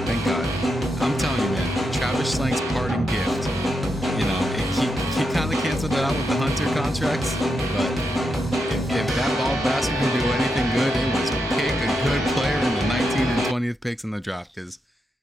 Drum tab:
CC |--------|--------|--------|--------|
HH |o-o-o-o-|o-o-o---|o-o-o-o-|o-o-o-o-|
SD |-o-o-o-o|-o-o-oo-|-o-o-o-o|-o-o-o-o|
FT |--------|-------o|--------|--------|
BD |o-o-o-o-|o-o-o-o-|o-o-o-o-|o-o-o-o-|

CC |--------|--------|x-x-x-x-|x-x-x-x-|
HH |o-o-o-o-|o-o-o-o-|--------|--------|
SD |-o-o-o-o|-o-o-o-o|-o-o-o-o|-o-o-o-o|
FT |--------|--------|--------|--------|
BD |o-o-o-o-|o-o-o-o-|o-o-o-o-|o-o-o-o-|

CC |x-x-x-x-|
HH |--------|
SD |-o-o-o-o|
FT |--------|
BD |o-o-o-o-|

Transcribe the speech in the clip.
Thank God. I'm telling you, man. Travis Schlenk's parting gift. You know, it, he he kind of canceled it out with the Hunter contracts, but if if that bald bastard could do anything good, it was pick a good player in the 19th and 20th picks in the draft because